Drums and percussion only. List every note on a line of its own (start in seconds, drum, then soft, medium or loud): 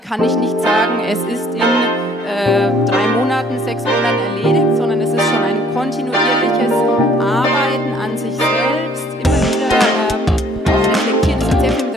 9.25 kick loud
9.25 closed hi-hat medium
9.25 crash medium
9.42 snare medium
9.53 closed hi-hat medium
9.71 closed hi-hat medium
9.81 snare loud
9.81 clap medium
9.81 closed hi-hat medium
10.10 closed hi-hat medium
10.27 kick medium
10.27 closed hi-hat soft
10.38 closed hi-hat medium
10.66 kick medium
10.66 closed hi-hat medium
10.84 closed hi-hat medium
10.95 snare loud
10.95 clap medium
10.95 closed hi-hat medium
11.23 kick medium
11.23 closed hi-hat medium
11.41 closed hi-hat soft
11.51 kick loud
11.51 closed hi-hat medium
11.69 snare medium
11.79 closed hi-hat medium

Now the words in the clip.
kann ich nicht sagen, es ist in äh, drei Monaten, sechs Monaten erledigt, sondern es ist schon ein kontinuierliches Arbeiten an sich selbst, immer wieder ähm, auch reflektieren. Es hat sehr viel mit